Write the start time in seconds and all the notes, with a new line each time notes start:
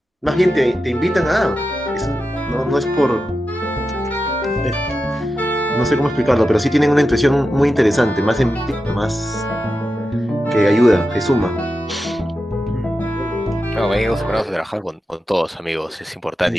0.26 D2 F3 D4 F4 F5
0.43 A3 A4 C5
0.74 F2 F3 F4 F5
0.92 F4 A4
1.06 A3 A4 C5
1.21 C2 A3 A4 C5
1.37 G3 G4 G5
1.55 G4 A#4
1.70 C4 C5 D5
1.85 G3 D4 G4 A4 G5
2.01 A1 C#4 C#5 E5
2.19 E4 G4
2.33 C#4 E4 C#5 E5
2.49 D2
2.65 F3 F4 F5
2.82 F3 D4 F4 F5
2.97 A3 A4 C5
3.28 F2 F3 F4 F5
3.47 F4 A4
3.61 A3 A4 C5
3.76 C2 A3 A4 C5
3.93 G3 G4 G5
4.10 G4 A#4
4.26 C4 C5 D5
4.42 G3 G4 C5 G5
4.56 A1 C#4 C#5 E5
4.73 A4 D5
4.88 C#2 C#4 A4 C#5 E5
5.04 D2
5.20 F3 F4 F5
5.36 F3 F4 A4 F5
5.68 A3 A4 D5
5.83 D2 F3 F4
6.01 D4 F4
6.16 A3 A4 D5
6.31 F2 A3 E4 A4 D5
6.48 F3 C4 F4 F5
6.80 A3 A4 C5
6.96 F3 F4 F5
7.10 C2 F3 F4 F5
7.28 A3 A4 C5
7.43 A3 A4 C5
7.58 E2
7.75 E3 E4 E5
7.91 E3 B3 D4 E4 E5
8.22 G#3 G#4 B4
8.37 B1 E3 E4 E5
8.55 D4 F#4
8.70 G#3 C#4 E4 G#4 B4
8.85 A1 G#3 B3 D4 G#4 B4
9.01 E3 A3 C#4 E4 E5
9.34 A3 A4 C#5
9.49 E3 E4 E5
9.64 A2 E3 E4 E5
9.81 A3 A4 C#5
9.97 A3 A4 C#5
10.12 A#2
10.28 D3 D4 D5
10.44 D3 D4 F4 A4 D5
10.77 F3 F4 A4
10.92 F2 D3 D4 D5
11.09 D4 F4
11.25 F3 F4 A4
11.40 E2 F3 A#3 E4 F4 A4
11.56 E3 B3 E4 F#4 E5
11.88 G#3 G#4 B4
12.04 E3 E4 E5
12.19 E2 E3 E4 E5
12.35 G#3 G#4 B4
12.51 A#1 G#3 G#4 B4
12.66 A1
12.84 E3 E4 E5
12.99 E3 A3 E4 E5
13.31 G3 G4 A4
13.46 A1 E3 E4 E5
13.62 E4 G4
13.78 G3 D4 F4 G4 A4
13.93 A#1 G3 E4 G4 A4
14.09 D3 D4 F4 D5